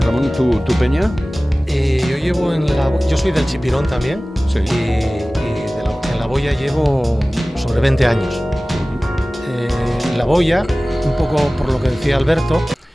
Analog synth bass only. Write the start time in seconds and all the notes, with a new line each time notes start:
0.03 D#2
0.69 C#2
1.03 D#2
1.36 D2
1.69 D2
2.21 C2
2.36 G#1
2.69 C#2
3.36 B1
3.69 D#2
4.37 C#2
4.88 C#2
5.03 D#2
5.36 G#1
6.03 F#1
6.36 G#1
6.70 C#2
7.03 C#2
7.55 B1
7.69 C#2
8.03 F#1
8.70 F1
9.03 G#1
9.70 F#1
10.22 F#1
10.37 F#1
10.70 F1
11.37 F1
11.70 G#1
12.03 A#1
12.37 A#1